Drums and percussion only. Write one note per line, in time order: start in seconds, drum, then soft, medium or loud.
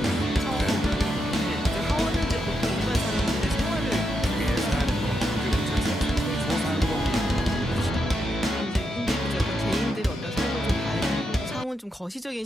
0.04 snare loud
0.04 open hi-hat medium
0.36 kick loud
0.36 open hi-hat medium
0.60 kick medium
0.68 snare loud
0.68 open hi-hat medium
0.84 kick medium
0.92 kick medium
1.01 kick loud
1.01 open hi-hat medium
1.33 snare loud
1.33 open hi-hat medium
1.65 kick loud
1.65 open hi-hat medium
1.90 kick loud
1.98 snare loud
1.98 open hi-hat medium
2.14 kick medium
2.22 kick medium
2.31 kick loud
2.31 open hi-hat medium
2.63 snare loud
2.63 open hi-hat medium
2.80 snare medium
2.95 kick loud
2.95 crash loud
2.95 splash medium
3.19 kick medium
3.27 snare loud
3.27 open hi-hat medium
3.43 kick medium
3.51 kick medium
3.59 kick loud
3.59 open hi-hat medium
3.92 snare loud
3.92 open hi-hat medium
4.24 kick loud
4.24 open hi-hat medium
4.48 kick medium
4.57 snare loud
4.57 open hi-hat medium
4.72 kick medium
4.80 kick medium
4.88 kick loud
4.88 open hi-hat medium
5.21 snare loud
5.21 open hi-hat medium
5.53 kick loud
5.53 open hi-hat medium
5.77 kick medium
5.85 snare loud
5.85 open hi-hat medium
6.01 kick medium
6.09 kick medium
6.17 kick loud
6.17 open hi-hat medium
6.50 snare loud
6.50 open hi-hat medium
6.82 kick loud
6.82 open hi-hat medium
7.06 kick medium
7.14 snare loud
7.14 open hi-hat medium
7.30 kick medium
7.38 kick medium
7.46 kick loud
7.46 snare medium
7.62 high tom medium
7.78 mid tom loud
7.94 floor tom loud
8.10 kick loud
8.10 crash medium
8.43 snare loud
8.43 crash medium
8.75 kick loud
8.75 crash medium
9.08 snare loud
9.08 crash medium
9.40 kick loud
9.40 crash medium
9.72 snare loud
9.72 crash medium
10.04 kick loud
10.04 crash medium
10.37 snare loud
10.37 crash medium
10.69 kick loud
10.69 crash medium
11.02 snare loud
11.02 crash medium
11.34 kick loud
11.34 crash medium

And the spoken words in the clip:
네, 상원 그래요? 보면은 예, 그 하원은 이제 보통 일반 사람들의 생활을 준비해 예산 뭐 경제 그렇죠. 문제 세출 세입 소상공인 뭐 예. 그렇죠. 그러니까 간 이제 individual 약간 개인들의 어떤 삶을 좀 봐야 되는 거고 상원 좀 거시적인